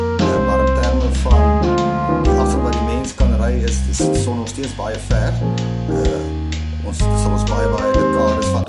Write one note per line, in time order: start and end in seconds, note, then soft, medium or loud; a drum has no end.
0.00 0.32 F2 medium
0.00 0.18 A#3 medium
0.00 0.20 A#4 medium
0.18 0.34 F3 medium
0.18 0.34 G#3 medium
0.18 1.10 C4 medium
0.18 0.35 D#4 medium
0.18 0.35 G4 medium
0.18 1.11 C5 medium
0.18 snare medium
0.18 ride medium
0.36 1.26 C2 medium
0.67 ride soft
0.83 hi-hat pedal medium
0.83 ride medium
0.99 snare soft
1.15 snare soft
1.15 ride soft
1.30 2.21 D2 medium
1.30 1.64 G#3 medium
1.30 1.66 G#4 medium
1.30 kick soft
1.30 ride soft
1.61 2.05 D3 medium
1.61 2.25 F3 medium
1.61 2.06 G#3 soft
1.61 2.06 C4 soft
1.61 2.06 F4 medium
1.61 snare soft
1.65 2.25 F4 medium
1.78 hi-hat pedal soft
1.78 ride soft
2.08 2.69 D#3 medium
2.08 2.70 B3 medium
2.08 2.70 C#4 medium
2.08 2.70 F4 medium
2.25 3.00 C#2 medium
2.25 2.57 G3 medium
2.25 2.59 G4 medium
2.25 kick soft
2.25 ride soft
2.56 3.04 G#3 medium
2.56 3.05 G#4 medium
2.72 hi-hat pedal soft
2.72 ride medium
3.04 muted upright bass stroke soft
3.04 ride soft
3.20 3.95 C2 medium
3.20 kick soft
3.20 ride soft
3.67 hi-hat pedal soft
3.67 ride medium
3.98 4.14 D#3 medium
3.98 4.14 A#3 medium
3.98 4.14 C4 medium
3.98 4.15 G4 medium
3.98 ride soft
4.15 5.06 G1 medium
4.15 kick soft
4.15 ride soft
4.46 ride soft
4.63 hi-hat pedal soft
4.63 ride medium
4.94 ride soft
5.10 6.01 A#1 medium
5.10 kick soft
5.10 ride soft
5.41 5.85 F3 soft
5.41 5.86 A#3 soft
5.41 5.86 C#4 soft
5.41 5.86 G#4 soft
5.57 hi-hat pedal soft
5.57 ride soft
5.88 6.49 D#3 medium
5.88 6.49 A#3 soft
5.88 6.50 C#4 medium
5.88 6.50 G4 medium
6.05 6.96 D#2 medium
6.05 kick soft
6.05 ride medium
6.52 hi-hat pedal soft
6.52 ride medium
6.99 7.74 G#1 medium
6.99 7.44 G#3 medium
6.99 7.45 G#4 medium
6.99 kick soft
6.99 ride soft
7.47 7.77 A#3 medium
7.47 7.77 A#4 medium
7.47 hi-hat pedal soft
7.47 ride medium
7.78 8.64 C4 medium
7.78 8.64 C5 medium
7.78 muted upright bass stroke soft
7.78 ride soft
7.94 8.39 D#2 medium
7.94 8.23 D#3 medium
7.94 8.23 G#3 soft
7.94 8.24 C4 soft
7.94 8.24 G4 medium
7.94 kick soft
7.94 ride soft
8.26 snare soft
8.42 8.64 F#2 medium
8.42 hi-hat pedal soft
8.42 ride medium